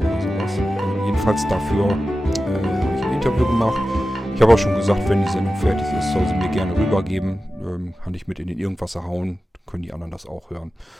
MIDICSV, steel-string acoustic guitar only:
0, 0, Header, 1, 2, 480
1, 0, Start_track
1, 0, Tempo, 375000
1, 10, Time_signature, 6, 3, 24, 8
1, 10952, End_track
2, 0, Start_track
2, 0, Title_t, "Steel-string acoustic guitar"
2, 0, Program_c, 0, 25
2, 0, Note_on_c, 0, 55, 89
2, 0, Note_on_c, 0, 59, 88
2, 9, Note_on_c, 0, 62, 97
2, 14, Note_on_c, 0, 67, 90
2, 107, Note_off_c, 0, 67, 0
2, 122, Note_on_c, 0, 67, 64
2, 127, Note_off_c, 0, 62, 0
2, 130, Note_off_c, 0, 55, 0
2, 136, Note_off_c, 0, 59, 0
2, 143, Note_on_c, 0, 62, 59
2, 161, Note_on_c, 0, 59, 54
2, 362, Note_off_c, 0, 67, 0
2, 378, Note_off_c, 0, 62, 0
2, 378, Note_on_c, 0, 67, 70
2, 393, Note_on_c, 0, 62, 63
2, 398, Note_off_c, 0, 59, 0
2, 420, Note_on_c, 0, 59, 50
2, 489, Note_on_c, 0, 55, 67
2, 493, Note_off_c, 0, 59, 0
2, 497, Note_off_c, 0, 67, 0
2, 505, Note_off_c, 0, 62, 0
2, 509, Note_on_c, 0, 59, 71
2, 524, Note_on_c, 0, 62, 75
2, 539, Note_on_c, 0, 67, 74
2, 714, Note_off_c, 0, 55, 0
2, 722, Note_off_c, 0, 59, 0
2, 729, Note_on_c, 0, 55, 82
2, 737, Note_on_c, 0, 59, 73
2, 738, Note_off_c, 0, 62, 0
2, 749, Note_off_c, 0, 67, 0
2, 753, Note_on_c, 0, 62, 87
2, 764, Note_on_c, 0, 67, 91
2, 844, Note_off_c, 0, 67, 0
2, 860, Note_on_c, 0, 67, 58
2, 862, Note_off_c, 0, 55, 0
2, 866, Note_off_c, 0, 59, 0
2, 867, Note_off_c, 0, 62, 0
2, 882, Note_on_c, 0, 62, 51
2, 902, Note_on_c, 0, 59, 43
2, 1088, Note_off_c, 0, 67, 0
2, 1103, Note_on_c, 0, 67, 58
2, 1106, Note_off_c, 0, 62, 0
2, 1121, Note_on_c, 0, 62, 56
2, 1128, Note_off_c, 0, 59, 0
2, 1148, Note_on_c, 0, 59, 47
2, 1220, Note_off_c, 0, 67, 0
2, 1223, Note_off_c, 0, 59, 0
2, 1223, Note_on_c, 0, 55, 59
2, 1229, Note_off_c, 0, 62, 0
2, 1239, Note_on_c, 0, 59, 58
2, 1246, Note_on_c, 0, 62, 57
2, 1258, Note_on_c, 0, 67, 70
2, 1442, Note_on_c, 0, 38, 95
2, 1446, Note_off_c, 0, 62, 0
2, 1451, Note_off_c, 0, 55, 0
2, 1454, Note_on_c, 0, 45, 80
2, 1457, Note_off_c, 0, 59, 0
2, 1459, Note_on_c, 0, 50, 88
2, 1461, Note_on_c, 0, 62, 98
2, 1462, Note_on_c, 0, 57, 92
2, 1466, Note_off_c, 0, 67, 0
2, 1472, Note_on_c, 0, 66, 93
2, 1547, Note_off_c, 0, 66, 0
2, 1561, Note_off_c, 0, 62, 0
2, 1563, Note_on_c, 0, 66, 66
2, 1576, Note_on_c, 0, 62, 55
2, 1578, Note_off_c, 0, 38, 0
2, 1578, Note_off_c, 0, 57, 0
2, 1584, Note_off_c, 0, 45, 0
2, 1587, Note_off_c, 0, 50, 0
2, 1593, Note_on_c, 0, 57, 48
2, 1608, Note_on_c, 0, 50, 49
2, 1804, Note_off_c, 0, 66, 0
2, 1813, Note_off_c, 0, 62, 0
2, 1819, Note_on_c, 0, 66, 74
2, 1828, Note_on_c, 0, 62, 64
2, 1834, Note_off_c, 0, 57, 0
2, 1841, Note_off_c, 0, 50, 0
2, 1847, Note_on_c, 0, 57, 52
2, 1856, Note_on_c, 0, 50, 46
2, 1900, Note_off_c, 0, 50, 0
2, 1915, Note_on_c, 0, 50, 66
2, 1918, Note_off_c, 0, 57, 0
2, 1927, Note_off_c, 0, 62, 0
2, 1934, Note_on_c, 0, 57, 59
2, 1938, Note_off_c, 0, 66, 0
2, 1942, Note_on_c, 0, 62, 59
2, 1953, Note_on_c, 0, 66, 62
2, 2157, Note_on_c, 0, 38, 85
2, 2158, Note_off_c, 0, 50, 0
2, 2162, Note_on_c, 0, 45, 81
2, 2163, Note_off_c, 0, 57, 0
2, 2171, Note_off_c, 0, 62, 0
2, 2172, Note_off_c, 0, 66, 0
2, 2175, Note_on_c, 0, 50, 73
2, 2178, Note_on_c, 0, 57, 93
2, 2184, Note_on_c, 0, 62, 87
2, 2187, Note_on_c, 0, 66, 83
2, 2280, Note_off_c, 0, 66, 0
2, 2287, Note_off_c, 0, 62, 0
2, 2295, Note_on_c, 0, 66, 59
2, 2296, Note_off_c, 0, 38, 0
2, 2298, Note_off_c, 0, 45, 0
2, 2302, Note_on_c, 0, 62, 58
2, 2305, Note_off_c, 0, 50, 0
2, 2306, Note_off_c, 0, 57, 0
2, 2320, Note_on_c, 0, 57, 62
2, 2328, Note_on_c, 0, 50, 53
2, 2532, Note_off_c, 0, 66, 0
2, 2547, Note_on_c, 0, 66, 55
2, 2548, Note_off_c, 0, 62, 0
2, 2557, Note_off_c, 0, 57, 0
2, 2561, Note_off_c, 0, 50, 0
2, 2567, Note_on_c, 0, 62, 54
2, 2575, Note_on_c, 0, 57, 52
2, 2595, Note_on_c, 0, 50, 40
2, 2630, Note_off_c, 0, 50, 0
2, 2645, Note_on_c, 0, 50, 65
2, 2647, Note_off_c, 0, 57, 0
2, 2662, Note_off_c, 0, 66, 0
2, 2662, Note_on_c, 0, 57, 59
2, 2664, Note_off_c, 0, 62, 0
2, 2679, Note_on_c, 0, 62, 69
2, 2689, Note_on_c, 0, 66, 63
2, 2881, Note_on_c, 0, 48, 84
2, 2882, Note_off_c, 0, 50, 0
2, 2888, Note_on_c, 0, 52, 87
2, 2891, Note_off_c, 0, 57, 0
2, 2898, Note_on_c, 0, 55, 97
2, 2899, Note_off_c, 0, 62, 0
2, 2904, Note_off_c, 0, 66, 0
2, 2908, Note_on_c, 0, 60, 83
2, 2917, Note_on_c, 0, 67, 98
2, 3000, Note_off_c, 0, 67, 0
2, 3015, Note_on_c, 0, 67, 61
2, 3018, Note_off_c, 0, 48, 0
2, 3021, Note_off_c, 0, 52, 0
2, 3024, Note_off_c, 0, 60, 0
2, 3026, Note_off_c, 0, 55, 0
2, 3039, Note_on_c, 0, 60, 66
2, 3055, Note_on_c, 0, 55, 53
2, 3237, Note_off_c, 0, 67, 0
2, 3253, Note_on_c, 0, 67, 63
2, 3254, Note_off_c, 0, 60, 0
2, 3269, Note_on_c, 0, 60, 54
2, 3270, Note_off_c, 0, 55, 0
2, 3285, Note_on_c, 0, 55, 48
2, 3372, Note_on_c, 0, 52, 63
2, 3375, Note_off_c, 0, 67, 0
2, 3380, Note_off_c, 0, 55, 0
2, 3383, Note_off_c, 0, 60, 0
2, 3395, Note_on_c, 0, 55, 56
2, 3399, Note_on_c, 0, 60, 67
2, 3412, Note_on_c, 0, 67, 71
2, 3604, Note_off_c, 0, 55, 0
2, 3606, Note_off_c, 0, 52, 0
2, 3609, Note_on_c, 0, 48, 70
2, 3619, Note_off_c, 0, 60, 0
2, 3620, Note_on_c, 0, 55, 82
2, 3621, Note_off_c, 0, 67, 0
2, 3625, Note_on_c, 0, 52, 67
2, 3632, Note_on_c, 0, 60, 84
2, 3636, Note_on_c, 0, 67, 74
2, 3721, Note_off_c, 0, 67, 0
2, 3736, Note_on_c, 0, 67, 62
2, 3740, Note_off_c, 0, 60, 0
2, 3741, Note_off_c, 0, 48, 0
2, 3747, Note_off_c, 0, 55, 0
2, 3750, Note_off_c, 0, 52, 0
2, 3755, Note_on_c, 0, 60, 49
2, 3778, Note_on_c, 0, 55, 43
2, 3971, Note_off_c, 0, 67, 0
2, 3986, Note_off_c, 0, 60, 0
2, 3987, Note_on_c, 0, 67, 51
2, 4002, Note_on_c, 0, 60, 54
2, 4003, Note_off_c, 0, 55, 0
2, 4018, Note_on_c, 0, 55, 47
2, 4089, Note_off_c, 0, 55, 0
2, 4096, Note_on_c, 0, 52, 68
2, 4102, Note_off_c, 0, 67, 0
2, 4104, Note_off_c, 0, 60, 0
2, 4104, Note_on_c, 0, 55, 62
2, 4119, Note_on_c, 0, 60, 66
2, 4131, Note_on_c, 0, 67, 65
2, 4311, Note_off_c, 0, 52, 0
2, 4316, Note_off_c, 0, 55, 0
2, 4317, Note_on_c, 0, 48, 82
2, 4323, Note_off_c, 0, 67, 0
2, 4324, Note_off_c, 0, 60, 0
2, 4327, Note_on_c, 0, 52, 86
2, 4331, Note_on_c, 0, 55, 83
2, 4339, Note_on_c, 0, 60, 88
2, 4339, Note_on_c, 0, 67, 104
2, 4437, Note_off_c, 0, 67, 0
2, 4453, Note_on_c, 0, 67, 51
2, 4456, Note_off_c, 0, 48, 0
2, 4459, Note_off_c, 0, 60, 0
2, 4460, Note_off_c, 0, 52, 0
2, 4463, Note_off_c, 0, 55, 0
2, 4475, Note_on_c, 0, 60, 62
2, 4492, Note_on_c, 0, 55, 49
2, 4679, Note_off_c, 0, 67, 0
2, 4695, Note_on_c, 0, 67, 61
2, 4702, Note_off_c, 0, 60, 0
2, 4717, Note_on_c, 0, 60, 58
2, 4718, Note_off_c, 0, 55, 0
2, 4733, Note_on_c, 0, 55, 54
2, 4813, Note_off_c, 0, 55, 0
2, 4815, Note_off_c, 0, 67, 0
2, 4817, Note_on_c, 0, 52, 69
2, 4822, Note_off_c, 0, 60, 0
2, 4828, Note_on_c, 0, 55, 62
2, 4837, Note_on_c, 0, 60, 66
2, 4852, Note_on_c, 0, 67, 65
2, 5030, Note_off_c, 0, 52, 0
2, 5034, Note_on_c, 0, 48, 72
2, 5038, Note_off_c, 0, 55, 0
2, 5041, Note_off_c, 0, 60, 0
2, 5046, Note_on_c, 0, 52, 81
2, 5052, Note_off_c, 0, 67, 0
2, 5053, Note_on_c, 0, 55, 80
2, 5056, Note_on_c, 0, 60, 88
2, 5068, Note_on_c, 0, 67, 79
2, 5145, Note_off_c, 0, 67, 0
2, 5161, Note_on_c, 0, 67, 47
2, 5166, Note_off_c, 0, 60, 0
2, 5174, Note_off_c, 0, 48, 0
2, 5177, Note_off_c, 0, 55, 0
2, 5180, Note_off_c, 0, 52, 0
2, 5181, Note_on_c, 0, 60, 52
2, 5192, Note_on_c, 0, 55, 40
2, 5395, Note_off_c, 0, 67, 0
2, 5411, Note_on_c, 0, 67, 67
2, 5415, Note_off_c, 0, 60, 0
2, 5430, Note_on_c, 0, 60, 61
2, 5433, Note_off_c, 0, 55, 0
2, 5452, Note_on_c, 0, 55, 61
2, 5520, Note_off_c, 0, 55, 0
2, 5521, Note_on_c, 0, 52, 64
2, 5526, Note_off_c, 0, 60, 0
2, 5533, Note_off_c, 0, 67, 0
2, 5536, Note_on_c, 0, 55, 70
2, 5541, Note_on_c, 0, 60, 69
2, 5557, Note_on_c, 0, 67, 72
2, 5738, Note_off_c, 0, 55, 0
2, 5749, Note_off_c, 0, 52, 0
2, 5754, Note_on_c, 0, 55, 87
2, 5762, Note_off_c, 0, 67, 0
2, 5763, Note_on_c, 0, 59, 78
2, 5770, Note_off_c, 0, 60, 0
2, 5776, Note_on_c, 0, 62, 88
2, 5777, Note_on_c, 0, 67, 107
2, 5878, Note_off_c, 0, 67, 0
2, 5894, Note_off_c, 0, 55, 0
2, 5894, Note_on_c, 0, 67, 58
2, 5896, Note_off_c, 0, 62, 0
2, 5898, Note_off_c, 0, 59, 0
2, 5912, Note_on_c, 0, 62, 57
2, 5932, Note_on_c, 0, 59, 56
2, 6104, Note_off_c, 0, 67, 0
2, 6119, Note_on_c, 0, 67, 66
2, 6122, Note_off_c, 0, 62, 0
2, 6138, Note_on_c, 0, 62, 52
2, 6144, Note_off_c, 0, 59, 0
2, 6160, Note_on_c, 0, 59, 55
2, 6216, Note_on_c, 0, 55, 64
2, 6219, Note_off_c, 0, 59, 0
2, 6231, Note_off_c, 0, 62, 0
2, 6235, Note_on_c, 0, 59, 71
2, 6246, Note_on_c, 0, 62, 68
2, 6247, Note_off_c, 0, 67, 0
2, 6264, Note_on_c, 0, 67, 69
2, 6420, Note_off_c, 0, 55, 0
2, 6435, Note_on_c, 0, 55, 74
2, 6439, Note_off_c, 0, 59, 0
2, 6447, Note_off_c, 0, 62, 0
2, 6451, Note_off_c, 0, 67, 0
2, 6454, Note_on_c, 0, 59, 67
2, 6462, Note_on_c, 0, 62, 74
2, 6466, Note_on_c, 0, 67, 77
2, 6557, Note_off_c, 0, 67, 0
2, 6572, Note_on_c, 0, 67, 58
2, 6580, Note_off_c, 0, 62, 0
2, 6594, Note_off_c, 0, 55, 0
2, 6596, Note_on_c, 0, 62, 53
2, 6600, Note_off_c, 0, 59, 0
2, 6615, Note_on_c, 0, 59, 45
2, 6813, Note_off_c, 0, 67, 0
2, 6828, Note_on_c, 0, 67, 60
2, 6836, Note_off_c, 0, 62, 0
2, 6851, Note_on_c, 0, 62, 54
2, 6857, Note_off_c, 0, 59, 0
2, 6873, Note_on_c, 0, 59, 48
2, 6941, Note_off_c, 0, 59, 0
2, 6947, Note_on_c, 0, 55, 59
2, 6951, Note_off_c, 0, 62, 0
2, 6956, Note_on_c, 0, 59, 57
2, 6962, Note_off_c, 0, 67, 0
2, 6966, Note_on_c, 0, 62, 61
2, 6984, Note_on_c, 0, 67, 69
2, 7168, Note_on_c, 0, 38, 81
2, 7170, Note_off_c, 0, 62, 0
2, 7173, Note_off_c, 0, 55, 0
2, 7178, Note_on_c, 0, 50, 96
2, 7179, Note_on_c, 0, 45, 89
2, 7180, Note_off_c, 0, 59, 0
2, 7186, Note_on_c, 0, 62, 87
2, 7192, Note_off_c, 0, 67, 0
2, 7193, Note_on_c, 0, 57, 95
2, 7197, Note_on_c, 0, 66, 84
2, 7285, Note_off_c, 0, 66, 0
2, 7301, Note_on_c, 0, 66, 59
2, 7303, Note_off_c, 0, 57, 0
2, 7318, Note_on_c, 0, 57, 61
2, 7319, Note_off_c, 0, 62, 0
2, 7320, Note_off_c, 0, 38, 0
2, 7325, Note_off_c, 0, 50, 0
2, 7326, Note_off_c, 0, 45, 0
2, 7334, Note_on_c, 0, 62, 48
2, 7340, Note_on_c, 0, 50, 49
2, 7543, Note_off_c, 0, 66, 0
2, 7554, Note_off_c, 0, 57, 0
2, 7559, Note_on_c, 0, 66, 62
2, 7567, Note_off_c, 0, 62, 0
2, 7569, Note_on_c, 0, 57, 56
2, 7574, Note_off_c, 0, 50, 0
2, 7582, Note_on_c, 0, 62, 54
2, 7590, Note_on_c, 0, 50, 49
2, 7664, Note_off_c, 0, 50, 0
2, 7677, Note_off_c, 0, 62, 0
2, 7679, Note_on_c, 0, 50, 71
2, 7687, Note_off_c, 0, 66, 0
2, 7692, Note_off_c, 0, 57, 0
2, 7692, Note_on_c, 0, 62, 68
2, 7713, Note_on_c, 0, 57, 74
2, 7715, Note_on_c, 0, 66, 69
2, 7911, Note_off_c, 0, 50, 0
2, 7914, Note_on_c, 0, 38, 80
2, 7919, Note_off_c, 0, 57, 0
2, 7919, Note_off_c, 0, 62, 0
2, 7922, Note_on_c, 0, 45, 73
2, 7924, Note_off_c, 0, 66, 0
2, 7926, Note_on_c, 0, 50, 74
2, 7934, Note_on_c, 0, 57, 87
2, 7935, Note_on_c, 0, 62, 72
2, 7939, Note_on_c, 0, 66, 105
2, 8025, Note_off_c, 0, 66, 0
2, 8040, Note_on_c, 0, 66, 63
2, 8044, Note_off_c, 0, 57, 0
2, 8053, Note_off_c, 0, 38, 0
2, 8057, Note_off_c, 0, 45, 0
2, 8059, Note_off_c, 0, 50, 0
2, 8059, Note_off_c, 0, 62, 0
2, 8060, Note_on_c, 0, 57, 59
2, 8075, Note_on_c, 0, 62, 54
2, 8082, Note_on_c, 0, 50, 57
2, 8283, Note_off_c, 0, 66, 0
2, 8292, Note_off_c, 0, 57, 0
2, 8299, Note_on_c, 0, 66, 71
2, 8308, Note_on_c, 0, 57, 60
2, 8313, Note_off_c, 0, 62, 0
2, 8317, Note_off_c, 0, 50, 0
2, 8328, Note_on_c, 0, 62, 52
2, 8332, Note_on_c, 0, 50, 59
2, 8388, Note_off_c, 0, 50, 0
2, 8400, Note_off_c, 0, 62, 0
2, 8403, Note_on_c, 0, 50, 78
2, 8412, Note_off_c, 0, 57, 0
2, 8415, Note_on_c, 0, 62, 73
2, 8417, Note_off_c, 0, 66, 0
2, 8428, Note_on_c, 0, 57, 74
2, 8444, Note_on_c, 0, 66, 69
2, 8636, Note_off_c, 0, 50, 0
2, 8636, Note_on_c, 0, 38, 86
2, 8639, Note_off_c, 0, 62, 0
2, 8641, Note_on_c, 0, 45, 85
2, 8649, Note_off_c, 0, 57, 0
2, 8649, Note_off_c, 0, 66, 0
2, 8651, Note_on_c, 0, 50, 77
2, 8654, Note_on_c, 0, 62, 91
2, 8664, Note_on_c, 0, 66, 87
2, 8665, Note_on_c, 0, 57, 82
2, 8853, Note_off_c, 0, 38, 0
2, 8856, Note_off_c, 0, 45, 0
2, 8861, Note_off_c, 0, 50, 0
2, 8862, Note_off_c, 0, 62, 0
2, 8867, Note_off_c, 0, 57, 0
2, 8867, Note_off_c, 0, 66, 0
2, 10952, End_track
0, 0, End_of_file